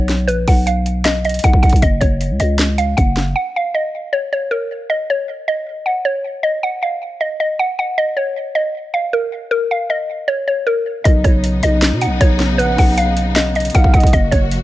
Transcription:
Already playing: 808-style bass B1, synth pluck C#5
0.09 snare
0.27 808-style bass A#1, synth pluck B4, closed hi-hat
0.48 808-style bass B1, synth pluck F#5, kick, open hi-hat
0.67 synth pluck F5, closed hi-hat
0.86 closed hi-hat
1.05 synth pluck D#5, snare, clap, closed hi-hat
1.25 synth pluck D#5, closed hi-hat
1.29 closed hi-hat
1.34 closed hi-hat
1.39 closed hi-hat
1.44 808-style bass B1, synth pluck F#5, kick, closed hi-hat
1.53 808-style bass B1, kick
1.63 808-style bass B1, synth pluck F#5, kick, closed hi-hat
1.70 808-style bass B1, kick, closed hi-hat
1.76 closed hi-hat
1.82 808-style bass F#1, synth pluck D#5, kick, closed hi-hat
2.01 808-style bass F#1, synth pluck C#5, kick, closed hi-hat
2.21 closed hi-hat
2.30 808-style bass C#2
2.40 808-style bass C#2, synth pluck D#5, closed hi-hat
2.59 snare, clap, closed hi-hat
2.78 synth pluck F5, closed hi-hat
2.97 808-style bass F#1, synth pluck F#5, kick, closed hi-hat
3.17 snare
3.36 synth pluck F#5
3.56 synth pluck F5
3.74 synth pluck D#5
4.13 synth pluck C#5
4.33 synth pluck C#5
4.51 synth pluck A#4
4.90 synth pluck D#5
5.10 synth pluck C#5
5.48 synth pluck D#5
5.86 synth pluck F#5
6.05 synth pluck C#5
6.43 synth pluck D#5
6.63 synth pluck F#5
6.83 synth pluck F5
7.21 synth pluck D#5
7.40 synth pluck D#5
7.59 synth pluck F#5
7.79 synth pluck F#5
7.98 synth pluck D#5
8.17 synth pluck C#5
8.55 synth pluck D#5
8.94 synth pluck F5
9.13 synth pluck A#4
9.51 synth pluck A#4
9.71 synth pluck F5
9.90 synth pluck D#5
10.28 synth pluck C#5
10.48 synth pluck C#5
10.67 synth pluck A#4
11.04 808-style bass B1, string section C#3 B3 D#4, synth pluck D#5, kick, closed hi-hat
11.24 808-style bass B1, synth pluck C#5, kick, closed hi-hat
11.44 closed hi-hat
11.63 808-style bass B1, synth pluck D#5, closed hi-hat
11.82 snare, clap, closed hi-hat
11.92 808-style bass B2
12.01 synth pluck F#5, closed hi-hat
12.06 808-style bass B1
12.21 808-style bass B1, synth pluck C#5, kick, closed hi-hat
12.40 snare
12.58 808-style bass A#1, synth pluck B4, soft synth lead F#5, closed hi-hat
12.78 808-style bass B1, synth pluck F#5, kick, open hi-hat
12.98 synth pluck F5, closed hi-hat
13.17 closed hi-hat
13.36 synth pluck D#5, snare, clap, closed hi-hat
13.55 synth pluck D#5, closed hi-hat
13.60 closed hi-hat
13.65 closed hi-hat
13.70 closed hi-hat
13.74 808-style bass B1, soft synth lead F5, synth pluck F#5, kick, closed hi-hat
13.84 808-style bass B1, kick
13.93 808-style bass B1, soft synth lead D#5, synth pluck F#5, kick, closed hi-hat
14.00 808-style bass B1, kick, closed hi-hat
14.07 closed hi-hat
14.13 808-style bass F#1, string section F#3 A#3 F#4, synth pluck D#5, kick, closed hi-hat
14.31 808-style bass F#1, synth pluck C#5, kick, closed hi-hat
14.51 closed hi-hat

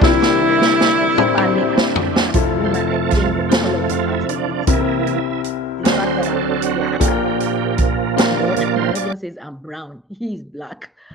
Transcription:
Already playing: tonewheel organ D3 C4 D4
0.00 upright piano C2 C3 C4 D4 E4 G4 A#4, tonewheel organ G3 E4, saxophone section G3 A#3 E4, kick, snare
0.22 snare
0.62 snare
0.81 snare
1.18 upright piano C4 D4 E4 G4 C5, mid tom
1.38 mid tom
1.77 snare
1.96 floor tom
2.16 snare
2.32 upright piano F1 F2 C4 E4 F4, tonewheel organ F2 F3 A3, kick, closed hi-hat
2.36 upright piano A4
2.65 tonewheel organ C5
2.70 tonewheel organ A4, closed hi-hat
3.11 tonewheel organ F4, kick, snare, closed hi-hat
3.49 upright piano C4 E4 F4 A4, tonewheel organ G4, snare, closed hi-hat
3.89 tonewheel organ F2 C3 A3 F4, closed hi-hat
4.09 tonewheel organ E4
4.29 tonewheel organ D4, closed hi-hat
4.67 upright piano C2 C3 C4 E4 G4 A#4, tonewheel organ C3 E3 A#3 E4, kick, closed hi-hat
5.07 closed hi-hat
5.44 closed hi-hat
5.83 upright piano D2 D3 C4 D4 F#4 A4, tonewheel organ D3 F#3 C4 C5, snare, closed hi-hat
6.23 tonewheel organ A4, closed hi-hat
6.61 tonewheel organ F#4, closed hi-hat
7.00 upright piano A#1 A#2 D4 F4 G4 A4, tonewheel organ A#2 F3 A#3 G4, kick, closed hi-hat
7.07 upright piano A#4
7.40 closed hi-hat
7.78 kick, closed hi-hat
8.16 upright piano D4 F4 G4 A#4, tonewheel organ C5, snare, closed hi-hat
8.37 tonewheel organ D5
8.56 tonewheel organ A#2 F3 A#3 D5, closed hi-hat
8.76 tonewheel organ C5
8.95 tonewheel organ D5, closed hi-hat

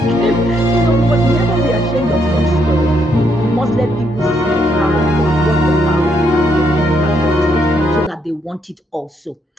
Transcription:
0.01 double bass section A#1, timpani A#2, cello section A#2, viola section F3 A#3, violin section C#4 F4 A#4
0.53 viola section F3 A#3, violin section C#4 F4 F5
0.91 violin section C#5
1.03 viola section F3 A#3, violin section C#4 F4 F5
1.55 violin section D#5
1.94 violin section C#5
2.06 double bass section D#2, cello section D#3, viola section F#3 A#3, violin section D#4 F4 D#5
2.59 violin section C5
3.12 double bass section A#1, timpani A#2, cello section A#2, viola section G#3 A#3, violin section D4 F4 A#4
3.65 cello section G#2
3.92 cello section A#2
4.19 double bass section D#2, timpani D#3, viola section F#3 F4, french horn section F#3 D#4, violin section D#4 D#5, clarinet F4, cello section F#4, oboe A#4, flute section F#6
4.45 viola section A#3 D#4, violin section F#4 F5
4.71 viola section F#3 F4, violin section D#4 D#5, cello section G#4
4.98 viola section A#3 D#4, violin section F#4 F5 G#5
5.22 viola section F#3 F4, french horn section F#3 D#4, violin section D#4 D#5 A#5, clarinet F4, cello section F#4, oboe A#4, flute section F#6
5.49 viola section A#3 D#4, violin section F#4 F5
5.74 viola section F#3 F4, violin section D#4 D#5, cello section F4
6.00 viola section A#3 D#4, violin section F#4 F5 G#5
6.25 french horn section F#3 D#4, viola section F#3 F4, violin section D#4 D#5 F#5, clarinet F4, cello section F#4, oboe A#4, flute section F#6
6.52 viola section A#3 D#4, violin section F#4 F5
6.77 french horn section F3 D#4, viola section F#3 F4, violin section D#4 D#5, clarinet F4, cello section A#4, oboe A#4, flute section F#6
7.02 viola section A#3 D#4, violin section F#4 F5, cello section G#4
7.27 viola section F#3 F4, violin section D#4 D#5, cello section F#4
7.53 viola section A#3 D#4, violin section F#4 F5, cello section A#4
7.79 viola section F#3 F4, violin section D#4 D#5, cello section G#4, oboe B4

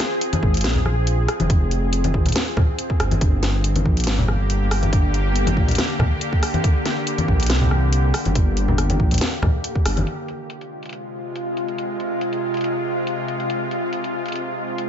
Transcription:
Already playing: synth drone F3 C4 G#4
0.21 closed hi-hat
0.33 closed hi-hat, high conga
0.43 detuned saw bass G#1, kick
0.54 closed hi-hat
0.57 closed hi-hat
0.61 detuned saw bass A#1, snare, closed hi-hat
0.64 closed hi-hat
0.75 low conga
0.85 cross-stick, high conga
1.07 closed hi-hat
1.28 cross-stick, closed hi-hat
1.40 detuned saw bass F1, closed hi-hat, high conga
1.50 kick, closed hi-hat
1.71 closed hi-hat
1.93 closed hi-hat
2.04 closed hi-hat, high conga
2.14 detuned saw bass G#1, kick
2.26 closed hi-hat, low conga
2.29 closed hi-hat
2.32 snare, closed hi-hat
2.36 closed hi-hat
2.57 kick, cross-stick, high conga, low conga
2.79 closed hi-hat
2.90 kick
3.00 detuned saw bass G1, cross-stick, closed hi-hat
3.11 closed hi-hat, high conga
3.21 detuned saw bass G1, synth drone D3 A#3 G4, kick, closed hi-hat
3.43 snare, closed hi-hat
3.64 closed hi-hat
3.76 closed hi-hat, high conga
3.86 detuned saw bass A#1, kick
3.97 closed hi-hat
4.00 closed hi-hat
4.04 snare, closed hi-hat
4.07 detuned saw bass G1, closed hi-hat
4.19 low conga
4.28 cross-stick, high conga
4.40 detuned saw bass G1
4.50 closed hi-hat
4.71 cross-stick, open hi-hat
4.82 closed hi-hat, high conga
4.93 kick, closed hi-hat
5.14 closed hi-hat
5.36 closed hi-hat
5.47 closed hi-hat, high conga
5.57 detuned saw bass A#1, kick
5.68 closed hi-hat, low conga
5.71 closed hi-hat
5.75 snare, closed hi-hat
5.78 closed hi-hat
5.99 kick, cross-stick, high conga, low conga
6.21 closed hi-hat
6.33 kick
6.43 cross-stick, open hi-hat
6.54 closed hi-hat, high conga
6.64 kick, closed hi-hat
6.86 snare, closed hi-hat
7.07 closed hi-hat
7.18 closed hi-hat, high conga
7.28 detuned saw bass A#1, kick
7.40 closed hi-hat
7.43 closed hi-hat
7.46 snare, closed hi-hat
7.50 detuned saw bass C2, closed hi-hat
7.61 low conga
7.71 cross-stick, high conga
7.93 closed hi-hat
8.14 cross-stick, open hi-hat
8.25 detuned saw bass G1, closed hi-hat, high conga
8.35 kick, closed hi-hat
8.57 closed hi-hat
8.68 low conga
8.78 cross-stick, closed hi-hat
8.90 closed hi-hat, high conga
9.00 detuned saw bass A#1, kick
9.11 closed hi-hat, low conga
9.14 closed hi-hat
9.18 snare, closed hi-hat
9.21 closed hi-hat
9.42 kick, cross-stick, high conga, low conga
9.64 closed hi-hat
9.75 kick
9.86 detuned saw bass G1, cross-stick, open hi-hat
9.97 closed hi-hat, high conga
10.07 synth drone C3 G#3 F4, closed hi-hat
10.28 closed hi-hat
10.50 closed hi-hat
10.61 closed hi-hat
10.83 closed hi-hat
10.86 closed hi-hat
10.89 closed hi-hat
10.93 closed hi-hat
11.36 closed hi-hat
11.57 closed hi-hat
11.68 closed hi-hat
11.78 closed hi-hat
12.00 closed hi-hat
12.21 closed hi-hat
12.33 closed hi-hat
12.54 closed hi-hat
12.57 closed hi-hat
12.61 closed hi-hat
12.64 closed hi-hat
13.07 closed hi-hat
13.28 closed hi-hat
13.40 closed hi-hat
13.50 closed hi-hat
13.71 closed hi-hat
13.93 closed hi-hat
14.04 closed hi-hat
14.26 closed hi-hat
14.28 closed hi-hat
14.32 closed hi-hat
14.36 closed hi-hat
14.78 closed hi-hat

